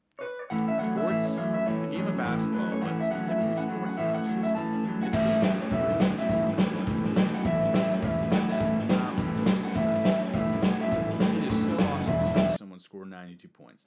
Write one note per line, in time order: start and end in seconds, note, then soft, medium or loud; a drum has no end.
0.19 0.38 B4 medium
0.19 0.21 C#5 medium
0.39 0.50 C#5 medium
0.50 0.68 A2 medium
0.50 0.68 E3 medium
0.50 0.69 A3 medium
0.50 0.68 C#4 medium
0.50 0.66 E4 medium
0.50 0.68 F#5 loud
0.68 0.79 A3 soft
0.68 0.80 C#4 soft
0.68 0.79 E4 soft
0.68 0.79 E5 medium
0.78 1.06 A2 medium
0.78 0.96 E3 medium
0.78 1.06 F#3 medium
0.78 0.97 A3 medium
0.78 0.97 C#4 medium
0.78 0.95 E4 medium
0.78 0.97 F#5 loud
0.96 1.08 A3 soft
0.96 1.09 C#4 soft
0.96 1.08 E4 soft
0.96 1.06 E5 medium
1.08 1.26 A2 medium
1.08 1.26 E3 medium
1.08 1.26 A3 medium
1.08 1.26 C#4 medium
1.08 1.24 E4 medium
1.08 1.25 E5 medium
1.25 1.36 A3 soft
1.25 1.37 C#4 soft
1.25 1.37 E4 medium
1.25 1.37 C#5 medium
1.36 1.63 A2 medium
1.36 1.54 E3 medium
1.36 1.64 F#3 loud
1.36 1.55 A3 medium
1.36 1.55 C#4 medium
1.36 1.54 E4 medium
1.36 1.53 E5 medium
1.54 1.66 A3 soft
1.54 1.67 C#4 soft
1.54 1.66 E4 soft
1.54 1.66 E5 loud
1.66 1.84 A2 medium
1.66 1.84 E3 medium
1.66 1.85 A3 medium
1.66 1.84 C#4 medium
1.66 1.83 E4 medium
1.66 2.24 C#5 medium
1.84 1.94 A3 soft
1.84 1.96 C#4 soft
1.84 1.95 E4 soft
1.95 2.22 A2 medium
1.95 2.13 E3 medium
1.95 2.22 F#3 loud
1.95 2.13 A3 medium
1.95 2.13 C#4 medium
1.95 2.11 E4 medium
2.13 2.24 A3 soft
2.13 2.24 C#4 medium
2.13 2.24 E4 medium
2.23 2.41 A2 medium
2.23 2.42 E3 medium
2.23 2.42 A3 medium
2.23 2.41 C#4 medium
2.23 2.40 E4 loud
2.41 2.53 A3 soft
2.41 2.53 C#4 medium
2.41 2.52 E4 medium
2.52 2.79 A2 medium
2.52 2.71 E3 medium
2.52 2.79 F#3 medium
2.52 2.71 A3 medium
2.52 2.70 C#4 medium
2.52 2.72 B4 medium
2.56 2.68 E4 medium
2.70 2.82 A3 soft
2.70 2.82 C#4 medium
2.70 2.81 E4 medium
2.70 2.82 C#5 medium
2.81 2.99 A2 medium
2.81 3.00 E3 medium
2.81 3.00 A3 medium
2.81 2.99 C#4 medium
2.81 2.98 E4 medium
2.81 2.98 F#5 medium
2.99 3.10 A3 soft
2.99 3.11 C#4 soft
2.99 3.10 E4 soft
2.99 3.11 E5 medium
3.10 3.37 A2 medium
3.10 3.28 E3 medium
3.10 3.37 F#3 loud
3.10 3.29 A3 medium
3.10 3.29 C#4 medium
3.10 3.27 E4 medium
3.10 3.28 F#5 loud
3.28 3.39 A3 soft
3.28 3.40 C#4 soft
3.28 3.39 E4 medium
3.28 3.57 E5 loud
3.39 3.57 A2 medium
3.39 3.58 E3 medium
3.39 3.58 A3 medium
3.39 3.57 C#4 medium
3.39 3.55 E4 medium
3.56 3.68 A3 soft
3.56 3.69 C#4 soft
3.56 3.68 E4 medium
3.56 3.85 F#5 loud
3.68 3.95 A2 medium
3.68 3.86 E3 medium
3.68 3.95 F#3 medium
3.68 3.87 A3 medium
3.68 3.86 C#4 medium
3.68 3.84 E4 medium
3.85 3.97 A3 soft
3.85 3.98 C#4 medium
3.85 3.97 E4 medium
3.85 3.97 F#5 medium
3.97 4.15 A2 medium
3.97 4.15 E3 medium
3.97 4.16 A3 medium
3.97 4.15 C#4 medium
3.97 4.13 E4 medium
3.97 4.14 E5 loud
4.14 4.26 A3 soft
4.14 4.27 C#4 soft
4.14 4.26 E4 soft
4.14 4.43 F#5 loud
4.25 4.53 A2 medium
4.25 4.44 E3 medium
4.25 4.53 F#3 medium
4.25 4.44 A3 medium
4.25 4.44 C#4 medium
4.25 4.43 E4 medium
4.43 4.55 A3 soft
4.43 4.56 C#4 medium
4.43 4.55 E4 medium
4.43 4.54 E5 loud
4.55 4.73 A2 medium
4.55 4.73 E3 medium
4.55 4.73 A3 medium
4.55 4.73 C#4 medium
4.55 4.71 E4 medium
4.55 4.98 A5 medium
4.73 4.83 A3 soft
4.73 4.85 C#4 medium
4.73 4.84 E4 medium
4.83 5.11 A2 medium
4.83 5.01 E3 medium
4.83 5.11 F#3 loud
4.83 5.02 A3 medium
4.83 5.01 C#4 medium
4.83 5.00 E4 medium
5.01 5.12 A3 soft
5.01 5.12 C#4 medium
5.01 5.13 E4 medium
5.01 5.08 F#5 loud
5.12 5.54 A1 medium
5.12 5.30 A2 medium
5.12 5.31 E3 medium
5.12 5.31 A3 medium
5.12 5.31 C#4 medium
5.12 5.29 E4 medium
5.12 5.40 E5 loud
5.12 kick loud
5.12 snare soft
5.12 crash medium
5.30 5.41 A3 soft
5.30 5.42 C#4 soft
5.30 5.42 E4 medium
5.30 snare soft
5.41 5.69 A2 medium
5.41 5.60 E3 medium
5.41 5.69 F#3 loud
5.41 5.60 A3 medium
5.41 5.61 C#4 medium
5.41 5.60 E4 medium
5.41 5.48 E5 loud
5.41 snare loud
5.41 hi-hat pedal medium
5.60 5.72 C#4 soft
5.60 5.71 E4 soft
5.60 5.72 C#5 medium
5.60 snare soft
5.64 5.72 A3 soft
5.70 6.11 E1 medium
5.70 5.89 A2 medium
5.70 5.90 E3 medium
5.70 5.90 A3 medium
5.70 5.89 C#4 medium
5.70 5.87 E4 medium
5.70 5.99 E5 medium
5.70 kick loud
5.70 snare soft
5.88 5.99 A3 soft
5.88 6.00 C#4 medium
5.88 6.00 E4 medium
5.88 snare soft
6.00 6.27 A2 medium
6.00 6.18 E3 medium
6.00 6.27 F#3 medium
6.00 6.18 A3 medium
6.00 6.18 C#4 medium
6.00 6.16 E4 medium
6.00 6.06 F#5 medium
6.00 snare loud
6.00 hi-hat pedal loud
6.18 6.29 A3 soft
6.18 6.29 C#4 medium
6.18 6.29 E4 medium
6.18 6.47 E5 medium
6.18 snare soft
6.29 6.69 A1 medium
6.29 6.47 A2 medium
6.29 6.47 E3 medium
6.29 6.47 A3 medium
6.29 6.47 C#4 medium
6.29 6.45 E4 medium
6.29 kick loud
6.29 snare soft
6.46 6.58 A3 soft
6.46 6.58 C#4 soft
6.46 6.58 E4 medium
6.46 snare soft
6.58 6.85 A2 medium
6.58 6.76 E3 medium
6.58 6.85 F#3 medium
6.58 6.76 A3 medium
6.58 6.76 C#4 medium
6.58 6.73 E4 medium
6.58 snare loud
6.58 hi-hat pedal medium
6.74 6.87 A3 soft
6.74 6.87 C#4 medium
6.74 6.86 E4 medium
6.74 snare soft
6.87 7.28 E1 medium
6.87 7.05 A2 medium
6.87 7.05 E3 medium
6.87 7.05 A3 medium
6.87 7.05 C#4 medium
6.87 7.03 E4 medium
6.87 kick loud
6.87 snare soft
7.05 7.15 A3 medium
7.05 7.17 C#4 medium
7.05 7.16 E4 medium
7.05 snare soft
7.15 7.42 A2 medium
7.15 7.33 E3 medium
7.15 7.43 F#3 medium
7.15 7.34 A3 medium
7.15 7.33 C#4 medium
7.15 7.31 E4 medium
7.15 snare loud
7.15 hi-hat pedal medium
7.32 7.45 A3 soft
7.32 7.45 C#4 medium
7.32 7.44 E4 medium
7.32 7.45 F#5 loud
7.32 snare soft
7.44 7.85 A1 loud
7.44 7.62 A2 medium
7.44 7.63 E3 medium
7.44 7.63 A3 medium
7.44 7.63 C#4 medium
7.44 7.61 E4 medium
7.44 7.73 E5 loud
7.44 kick loud
7.44 snare soft
7.62 7.74 C#4 medium
7.62 7.73 E4 medium
7.62 snare soft
7.66 7.74 A3 soft
7.73 8.00 A2 medium
7.73 7.91 E3 medium
7.73 8.00 F#3 loud
7.73 7.92 A3 medium
7.73 7.91 C#4 medium
7.73 7.88 E4 medium
7.73 7.93 E5 loud
7.73 snare loud
7.73 hi-hat pedal medium
7.90 8.01 A3 soft
7.90 8.02 C#4 soft
7.90 8.02 E4 soft
7.90 8.04 C#5 medium
7.90 snare soft
8.01 8.43 E1 medium
8.01 8.20 A2 medium
8.01 8.20 E3 medium
8.01 8.20 A3 medium
8.01 8.19 C#4 medium
8.01 8.18 E4 medium
8.01 8.31 E5 medium
8.01 kick loud
8.01 snare soft
8.19 8.31 A3 soft
8.19 8.31 C#4 medium
8.19 8.31 E4 medium
8.19 snare soft
8.31 8.58 A2 medium
8.31 8.49 E3 medium
8.31 8.58 F#3 loud
8.31 8.49 A3 medium
8.31 8.48 C#4 medium
8.31 8.46 E4 medium
8.31 8.50 F#5 medium
8.31 snare loud
8.31 hi-hat pedal medium
8.47 8.59 A3 soft
8.47 8.60 C#4 soft
8.47 8.59 E4 medium
8.47 8.79 E5 medium
8.47 snare soft
8.59 9.01 A1 medium
8.59 8.77 A2 medium
8.59 8.78 E3 medium
8.59 8.78 A3 medium
8.59 8.77 C#4 medium
8.59 8.75 E4 medium
8.59 kick loud
8.59 snare soft
8.76 8.88 A3 soft
8.76 8.89 C#4 soft
8.76 8.88 E4 medium
8.76 snare soft
8.88 9.16 A2 medium
8.88 9.07 E3 medium
8.88 9.16 F#3 loud
8.88 9.07 A3 medium
8.88 9.07 C#4 medium
8.88 9.05 E4 medium
8.88 snare loud
8.88 hi-hat pedal medium
9.06 9.18 A3 soft
9.06 9.19 C#4 medium
9.06 9.18 E4 medium
9.06 snare soft
9.18 9.58 E1 medium
9.18 9.36 A2 medium
9.18 9.36 E3 medium
9.18 9.37 A3 medium
9.18 9.35 C#4 medium
9.18 9.33 E4 medium
9.18 kick loud
9.18 snare soft
9.35 9.46 A3 medium
9.35 9.47 C#4 medium
9.35 9.47 E4 medium
9.35 snare soft
9.46 9.73 A2 medium
9.46 9.64 E3 medium
9.46 9.74 F#3 medium
9.46 9.65 A3 medium
9.46 9.65 C#4 medium
9.46 9.63 E4 medium
9.46 snare loud
9.46 hi-hat pedal medium
9.64 9.76 A3 soft
9.64 9.76 C#4 medium
9.64 9.76 E4 medium
9.64 9.75 F#5 loud
9.64 snare soft
9.71 snare soft
9.75 10.16 A1 medium
9.75 9.94 A2 medium
9.75 9.94 E3 medium
9.75 9.94 A3 medium
9.75 9.94 C#4 medium
9.75 9.92 E4 loud
9.75 10.03 E5 loud
9.75 kick loud
9.75 snare soft
9.93 10.05 A3 soft
9.93 10.06 C#4 soft
9.93 10.05 E4 soft
9.93 snare soft
10.04 10.31 A2 medium
10.04 10.23 E3 medium
10.04 10.32 F#3 loud
10.04 10.23 A3 medium
10.04 10.23 C#4 medium
10.04 10.21 E4 medium
10.04 10.21 E5 loud
10.04 snare loud
10.04 hi-hat pedal medium
10.22 10.33 A3 soft
10.22 10.34 C#4 soft
10.22 10.34 E4 medium
10.22 10.34 C#5 medium
10.22 snare soft
10.33 10.74 E1 medium
10.33 10.51 A2 medium
10.33 10.52 E3 medium
10.33 10.52 A3 medium
10.33 10.52 C#4 medium
10.33 10.51 E4 medium
10.33 10.62 E5 medium
10.33 kick loud
10.33 snare soft
10.51 10.64 C#4 medium
10.51 10.63 E4 medium
10.51 snare soft
10.56 10.64 A3 soft
10.62 10.90 A2 medium
10.62 10.81 E3 medium
10.62 10.90 F#3 medium
10.62 10.82 A3 medium
10.62 10.82 C#4 medium
10.62 10.79 F#5 medium
10.62 snare loud
10.62 hi-hat pedal medium
10.67 10.80 E4 medium
10.80 10.93 C#4 medium
10.80 10.92 E4 medium
10.80 11.08 E5 medium
10.80 snare soft
10.85 10.92 A3 soft
10.91 11.32 A1 medium
10.91 11.10 A2 medium
10.91 11.10 E3 medium
10.91 11.10 A3 medium
10.91 11.11 C#4 medium
10.91 11.10 E4 medium
10.91 kick loud
10.91 snare soft
11.09 11.22 C#4 soft
11.09 11.21 E4 soft
11.09 snare soft
11.14 11.21 A3 soft
11.20 11.48 A2 medium
11.20 11.39 E3 medium
11.20 11.48 F#3 loud
11.20 11.40 A3 medium
11.20 11.39 C#4 medium
11.20 snare loud
11.20 hi-hat pedal medium
11.25 11.37 E4 medium
11.38 11.49 A3 medium
11.38 11.49 C#4 medium
11.38 11.50 E4 medium
11.38 snare soft
11.44 snare soft
11.49 11.74 G1 medium
11.49 11.67 A2 medium
11.49 11.67 E3 medium
11.49 11.68 A3 medium
11.49 11.68 C#4 medium
11.49 11.66 E4 loud
11.49 kick loud
11.49 snare soft
11.67 11.78 A3 soft
11.67 11.79 C#4 medium
11.67 11.79 E4 medium
11.67 snare soft
11.78 12.04 F#1 medium
11.78 12.05 A2 medium
11.78 11.96 E3 medium
11.78 12.06 F#3 medium
11.78 11.97 A3 medium
11.78 11.97 C#4 medium
11.78 11.96 E4 medium
11.78 snare loud
11.78 hi-hat pedal medium
11.95 12.08 C#4 medium
11.95 12.08 E4 medium
11.95 12.06 F#5 loud
11.95 snare soft
12.00 12.07 A3 soft
12.06 12.48 E1 medium
12.06 12.25 E2 medium
12.06 12.25 B2 medium
12.06 12.26 E3 medium
12.06 12.26 G#3 medium
12.06 12.25 D4 medium
12.06 12.24 E4 medium
12.06 12.33 E5 loud
12.06 kick loud
12.06 snare soft
12.25 12.35 E3 soft
12.25 12.36 G#3 soft
12.25 12.37 D4 medium
12.25 12.36 E4 medium
12.25 snare soft
12.35 12.56 E2 medium
12.35 12.56 C#3 loud
12.35 12.54 E3 medium
12.35 12.55 G#3 medium
12.35 12.54 D4 medium
12.35 12.52 E5 loud
12.35 snare loud
12.35 hi-hat pedal medium
12.40 12.53 E4 medium
12.52 12.56 D5 loud